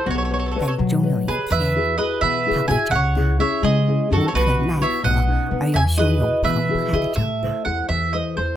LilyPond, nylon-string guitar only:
\new Staff \with { instrumentName = "Nylon-string guitar" } { \time 6/8 \key e \major \tempo 4. = 84 b8 <b' cis'' dis''>8 <b' cis'' dis''>8 fis8 <b' cis'' dis''>8 <b' cis'' dis''>8 | e8 <e' fis' gis'>8 <e' fis' gis'>8 b,8 <e' fis' gis'>8 <e' fis' gis'>8 | cis8 <cis' e' gis'>8 <cis' e' gis'>8 gis8 <cis' e' gis'>8 <cis' e' gis'>8 | b,8 <b e' fis'>8 <b e' fis'>8 b,8 <b cis' dis'>8 <b cis' dis'>8 |
e8 <e' fis' gis'>8 <e' fis' gis'>8 b,8 <e' fis' gis'>8 <e' fis' gis'>8 | \key a \dorian a8 <e' a' c''>8 <e' a' c''>8 e8 <e' a' c''>8 <e' a' c''>8 | }